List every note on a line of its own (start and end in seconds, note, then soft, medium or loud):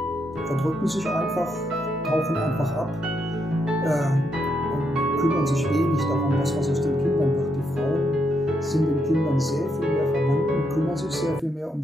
0.00 0.39 E1 medium
0.00 0.37 E2 medium
0.00 0.38 G#3 soft
0.00 2.13 C#4 soft
0.00 0.39 F#4 soft
0.00 0.40 G#4 medium
0.00 1.36 B4 medium
0.00 0.37 C#5 medium
0.00 0.85 B5 loud
0.00 0.36 C#6 loud
0.35 2.33 A1 medium
0.35 2.34 A2 medium
0.35 4.28 C#5 medium
0.35 4.27 C#6 medium
0.55 2.38 E3 soft
0.72 2.67 A3 medium
0.88 2.19 B3 medium
1.05 2.02 E4 medium
1.05 2.05 D#5 medium
1.05 2.03 D#6 loud
1.20 1.53 A4 medium
1.37 1.69 B4 medium
1.55 1.85 A4 medium
1.70 2.38 B4 medium
1.70 2.35 E5 medium
1.70 2.34 E6 medium
1.86 3.67 A4 medium
2.04 5.63 E4 medium
2.04 2.39 D#5 medium
2.04 2.59 D#6 loud
2.20 2.38 B3 medium
2.34 4.30 A1 medium
2.34 4.31 A2 medium
2.34 5.63 E5 medium
2.34 5.62 E6 loud
2.51 3.50 E3 medium
2.69 3.32 A3 medium
2.88 3.16 C#4 medium
3.02 3.99 F#4 medium
3.02 6.31 F#5 medium
3.02 6.93 F#6 loud
3.17 3.82 C#4 medium
3.33 3.65 A3 medium
3.51 4.31 E3 medium
3.66 4.61 A3 medium
3.66 5.11 A4 medium
3.66 5.63 A5 loud
3.83 4.15 C#4 medium
4.01 4.94 F#4 medium
4.16 4.32 C#4 medium
4.32 5.64 E1 medium
4.32 5.65 E2 medium
4.32 5.98 B4 medium
4.32 5.97 B5 loud
4.47 5.64 B2 medium
4.62 5.63 A3 medium
4.80 5.45 D4 medium
4.95 5.29 F#4 medium
4.95 5.64 C#5 medium
4.95 5.50 C#6 loud
5.13 5.64 A4 medium
5.29 6.32 F#4 medium
5.29 6.35 D5 medium
5.29 6.35 D6 loud
5.46 6.13 D4 medium
5.64 6.34 G2 medium
5.64 9.55 C#5 medium
5.64 6.21 C#6 loud
5.82 6.35 D3 medium
5.98 6.34 G3 medium
5.98 6.35 B4 medium
5.98 6.34 B5 loud
6.15 6.34 D4 medium
6.30 8.48 F#1 medium
6.30 8.46 F#2 medium
6.30 6.84 F#4 medium
6.30 10.22 F#5 medium
6.50 7.57 C#3 soft
6.68 7.39 A3 medium
6.85 7.20 F#4 medium
7.04 7.75 G#4 medium
7.21 7.94 F#4 soft
7.40 7.74 A3 medium
7.58 8.49 C#3 soft
7.76 11.39 A3 medium
7.76 8.96 C#4 medium
7.76 8.12 G#4 medium
7.95 8.29 F#4 medium
8.13 9.81 G#4 medium
8.31 8.46 F#4 soft
8.47 10.49 F#2 medium
8.47 8.81 E4 medium
8.47 11.39 F#4 medium
8.47 9.82 A4 medium
8.64 9.13 G#3 soft
8.82 9.64 E4 medium
8.97 9.81 C#4 soft
9.14 9.46 G#3 medium
9.14 10.13 B4 medium
9.31 10.13 C#3 soft
9.48 9.97 G#3 medium
9.65 10.80 E4 soft
9.81 10.49 C#4 medium
9.81 10.49 G#4 medium
9.81 11.12 A4 medium
9.81 10.47 C#5 medium
9.99 10.30 G#3 medium
10.14 10.49 C#3 soft
10.14 10.69 B4 medium
10.31 10.49 G#3 medium
10.48 11.39 D2 medium
10.48 11.39 C#5 medium
10.65 11.11 F#3 soft
10.81 11.39 E4 soft
10.97 11.39 B3 soft
11.12 11.39 F#3 medium
11.12 11.39 A4 medium
11.12 11.39 B4 medium
11.12 11.39 D5 medium
11.28 11.39 A2 soft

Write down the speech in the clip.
verdrücken sich einfach, tauchen einfach ab äh, und kümmern sich wenig darum, was, was aus den Kindern wird. Die Frauen sind den Kindern sehr viel mehr verbunden, kümmern sich sehr viel mehr um